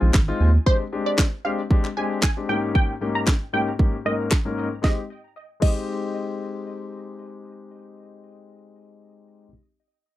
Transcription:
0.02 analog synth bass A#1
0.14 analog synth bass G#1, kick, snare, clap
0.28 grand piano G#3 C4 D#4 F4
0.40 analog synth bass D#2
0.66 grand piano G#3 C4 D4 G4, synth pluck C5, kick
0.92 grand piano G#3 C4 D4 G4
1.06 synth pluck D5
1.18 kick, snare, clap
1.45 grand piano G#3 C4 D4 G4, synth pluck F5
1.71 grand piano G#3 C4 D4 G4, kick
1.85 clap
1.97 grand piano G#3 C4 D4 G4, synth pluck G#5
2.22 synth pluck G#5, kick, snare, clap
2.37 grand piano G#3 C4 D4 G4
2.49 grand piano G#2 A#3 C#4 D#4 G4, synth pluck G5
2.75 synth pluck G5, kick
3.01 grand piano G#2 A#3 C#4 D#4 G4
3.15 synth pluck A#5
3.27 kick, snare, clap
3.53 grand piano G#2 A#3 C#4 D#4 G4, synth pluck G5
3.79 grand piano G#2 A#3 C#4 D#4 G4, kick
4.05 grand piano G#2 A#3 C#4 D#4 A#4, synth pluck D#5
4.31 kick, snare, clap
4.45 grand piano G#2 A#3 C#4 D#4 A#4
4.82 grand piano G#3 C4 D#4, synth pluck D#5, kick, snare
4.86 grand piano G4
5.60 grand piano G#3 C4 D#4 G4, synth pluck D#5, kick, crash

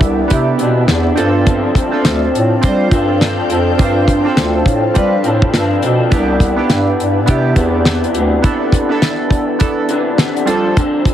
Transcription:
Already playing: clean electric guitar E3 B3 D4, synth keys B3 D4 E4 G4, ambient pad B3 D5 E5
0.01 bass clarinet C2, kick, closed hi-hat
0.28 bass clarinet C3, synth keys B3 D4 E4 G4, kick, closed hi-hat
0.58 bass clarinet B2, clean electric guitar C3 E3 B3 D4, closed hi-hat
0.87 bass clarinet E2, clean electric guitar C3 E3 B3, snare, closed hi-hat
0.92 clean electric guitar D4
1.16 bass clarinet G2, clean electric guitar F3 C4 D4, synth keys C4 D4 F4 A4, ambient pad A4 F5 G5, closed hi-hat
1.20 clean electric guitar A4
1.45 clean electric guitar G2 D3 F3 C4 D4 A4, kick, closed hi-hat
1.75 kick, closed hi-hat
1.92 synth keys C4 D4 F4 A4, clean electric guitar C4 D4 A4
1.96 clean electric guitar F3
2.04 bass clarinet D2, snare, closed hi-hat
2.34 bass clarinet A2, closed hi-hat
2.61 bass clarinet G3, synth keys C4 D4 F4 C5, kick, closed hi-hat
2.91 bass clarinet G2, clean electric guitar F3 C4 D4 A4, kick, closed hi-hat
3.20 clean electric guitar F3 C4 D4, snare, closed hi-hat
3.24 clean electric guitar A4
3.50 bass clarinet F2, clean electric guitar F3 C4 D4 A4, closed hi-hat
3.78 clean electric guitar G2 D3 F3 C4 D4 A4, bass clarinet G2, synth keys C4 D4 F4 C5, kick, closed hi-hat
4.08 kick, closed hi-hat
4.24 synth keys C4 D4 F4 A4, clean electric guitar D4 A4
4.28 clean electric guitar F3 C4
4.37 bass clarinet D2, snare, closed hi-hat
4.66 bass clarinet A2, kick, closed hi-hat
4.94 bass clarinet G3, synth keys C4 D4 F4 B4, kick, closed hi-hat
5.24 bass clarinet A2, clean electric guitar F3 C4 D4 A4, closed hi-hat
5.42 kick
5.53 bass clarinet G2, clean electric guitar F3 C4 D4 A4, snare, closed hi-hat
5.82 bass clarinet B2, clean electric guitar F3 C4 D4, closed hi-hat
5.86 clean electric guitar A4
6.10 bass clarinet C2, clean electric guitar C3 E3 B3 D4, synth keys B3 D4 E4 G4, ambient pad B4 D5 E5, kick, closed hi-hat
6.40 kick, closed hi-hat
6.56 synth keys B3 D4 E4 G4, clean electric guitar B3 D4
6.61 clean electric guitar E3
6.70 bass clarinet G2, snare, closed hi-hat
6.99 bass clarinet G2, closed hi-hat
7.26 bass clarinet C3, synth keys B3 D4 E4 G4, kick, closed hi-hat
7.56 bass clarinet E2, clean electric guitar C3 E3 B3, kick, closed hi-hat
7.60 clean electric guitar D4
7.85 clean electric guitar C3 E3 B3 D4, snare, closed hi-hat
8.04 closed hi-hat
8.14 bass clarinet D2, clean electric guitar C3 E3 B3, closed hi-hat
8.18 clean electric guitar D4
8.42 clean electric guitar C3 E3 B3 D4, synth keys B3 D4 E4 A4, kick, closed hi-hat
8.72 kick, closed hi-hat
8.89 synth keys B3 D4 E4 A4, clean electric guitar B3 D4
8.94 clean electric guitar E3
9.02 snare, closed hi-hat
9.30 kick, closed hi-hat
9.59 synth keys B3 D4 E4 A4, kick, closed hi-hat
9.89 clean electric guitar C3 E3 B3, closed hi-hat
9.93 clean electric guitar D4
10.18 clean electric guitar C3 E3 B3 D4, snare, closed hi-hat
10.37 closed hi-hat
10.45 clean electric guitar F3 C4, synth keys G3 C4 D4 F4 A4, closed hi-hat
10.50 clean electric guitar D4 A4
10.76 clean electric guitar G2 D3 F3 C4 D4 A4, kick, closed hi-hat
11.05 kick, closed hi-hat

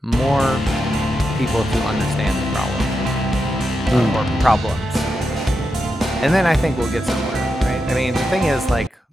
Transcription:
0.12 picked electric bass D1, clean electric guitar D2 A2 D3 A3 C4 F4, kick, closed hi-hat
0.39 picked electric bass D1, distorted electric guitar D2 A2, clean electric guitar D3 A3 C4 F4, closed hi-hat
0.65 picked electric bass D1, distorted electric guitar D2 A2, clean electric guitar D3 A3 C4 F4, kick, snare, closed hi-hat
0.93 picked electric bass D1, clean electric guitar D2 A2 D3 A3 C4 F4, closed hi-hat
1.19 picked electric bass D1, distorted electric guitar D2 A2, clean electric guitar D3 A3 C4 F4, kick, closed hi-hat
1.46 picked electric bass D1, distorted electric guitar D2 A2, clean electric guitar D3 A3 C4 F4, closed hi-hat
1.71 picked electric bass D1, clean electric guitar D2 A2 D3 A3 C4 F4, kick, snare, closed hi-hat
1.98 picked electric bass D1, distorted electric guitar D2 A2, clean electric guitar D3 A3 C4 F4, closed hi-hat
2.24 picked electric bass C2, clean electric guitar C3 G3 C4 E4 G4 C5, kick, closed hi-hat
2.53 picked electric bass C2, distorted electric guitar C3 G3, clean electric guitar C4 E4 G4 C5, closed hi-hat
2.78 picked electric bass C2, distorted electric guitar C3 G3, clean electric guitar C4 E4 G4 C5, kick, snare, closed hi-hat
3.05 picked electric bass C2, clean electric guitar C3 G3 C4 E4 G4 C5, closed hi-hat
3.32 picked electric bass C2, distorted electric guitar C3 G3, clean electric guitar C4 E4 G4 C5, kick, closed hi-hat
3.59 picked electric bass C2, distorted electric guitar C3 G3, clean electric guitar C4 E4 G4 C5, closed hi-hat
3.86 picked electric bass A1, clean electric guitar C3 G3 C4 E4 G4 C5, kick, snare
4.00 high tom
4.12 distorted electric guitar C3 G3, clean electric guitar C4 E4 G4 C5, mid tom
4.28 floor tom
4.40 picked electric bass D1, clean electric guitar D2, kick, crash
4.67 picked electric bass D1, clean electric guitar A3, closed hi-hat
4.94 picked electric bass D1, clean electric guitar D3, snare, closed hi-hat
5.20 picked electric bass D1, clean electric guitar C4, closed hi-hat
5.35 snare
5.47 picked electric bass C2, clean electric guitar A3, kick, closed hi-hat
5.73 picked electric bass D1, clean electric guitar F4, closed hi-hat
6.00 picked electric bass D1, clean electric guitar C4, snare, closed hi-hat
6.27 picked electric bass B1, clean electric guitar D3, closed hi-hat
6.53 picked electric bass C2, clean electric guitar C3, kick, closed hi-hat
6.80 picked electric bass C2, clean electric guitar E4, closed hi-hat
7.07 picked electric bass C2, clean electric guitar C4, snare, closed hi-hat
7.34 picked electric bass C2, clean electric guitar G4, closed hi-hat
7.61 picked electric bass C2, clean electric guitar E4, kick, closed hi-hat
7.87 picked electric bass C2, clean electric guitar C5, closed hi-hat
8.14 picked electric bass A1, clean electric guitar G4, snare, closed hi-hat
8.41 picked electric bass G1, clean electric guitar C4, closed hi-hat
8.68 picked electric bass F1, clean electric guitar F2, kick, closed hi-hat

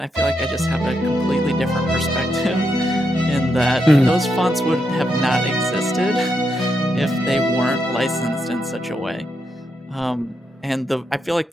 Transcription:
0.16 synth keys E2, analog synth pad E2 E3 G4 B4, violin section E5
0.37 violin section D#5
0.59 synth keys E3, violin section E5
0.80 synth keys G3, violin section A4
1.02 synth keys B3, violin section B4
1.23 synth keys G3
1.45 synth keys E3
1.66 synth keys B2, violin section C5
1.88 synth keys E2, violin section E5
2.09 violin section D#5
2.30 synth keys E3, violin section E5
2.52 synth keys G3, violin section F#5
2.73 synth keys B3
2.95 synth keys G3
3.16 synth keys E3, violin section E5
3.38 synth keys B2
3.59 analog synth pad B2 F#3 D#4 B4, synth keys B2, violin section F#5
3.80 violin section E5
4.02 synth keys F#3, violin section F#5
4.23 synth keys B3, violin section A4
4.45 synth keys B4, violin section B4
4.66 synth keys B3
4.88 synth keys F#3
5.09 synth keys D#3, violin section D#5
5.30 synth keys B2, violin section F#5
5.52 violin section D#5
5.73 synth keys F#3, violin section E5
5.95 synth keys B3, violin section F#5
6.16 synth keys B4
6.37 synth keys B3
6.59 synth keys F#3, violin section D#5
6.81 synth keys D#3
6.96 synth keys B2
7.00 synth keys E3 G3, analog synth pad E3 E4 G4 B4, violin section E5
7.08 synth keys B3

